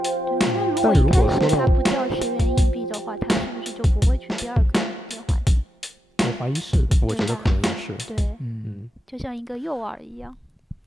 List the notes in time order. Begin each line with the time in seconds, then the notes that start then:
Already playing: F4 C5 G5
0.04 closed hi-hat
0.41 snare, closed hi-hat
0.77 closed hi-hat
0.95 kick, closed hi-hat
1.13 kick, closed hi-hat
1.41 snare
1.49 closed hi-hat
1.67 kick
1.85 snare, closed hi-hat
2.22 closed hi-hat
2.39 kick, closed hi-hat
2.57 kick, closed hi-hat
2.94 closed hi-hat
3.30 snare, closed hi-hat
3.66 closed hi-hat
3.84 kick, closed hi-hat
4.02 kick, closed hi-hat
4.30 snare
4.38 closed hi-hat
4.56 kick
4.75 snare, closed hi-hat
5.11 closed hi-hat
5.29 kick, closed hi-hat
5.47 kick, closed hi-hat
5.83 closed hi-hat
6.19 snare, closed hi-hat
6.55 closed hi-hat
6.73 kick, closed hi-hat
6.91 kick, closed hi-hat
7.09 closed hi-hat
7.19 snare
7.28 closed hi-hat
7.45 kick, snare
7.64 snare, closed hi-hat
8.00 closed hi-hat
8.18 kick, closed hi-hat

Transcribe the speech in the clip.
对。那如果一开始他不掉十元硬币的话，他是不是就不会去第二个电话亭？我怀疑是的，我觉得可能也是。对，嗯，就像一个诱饵一样。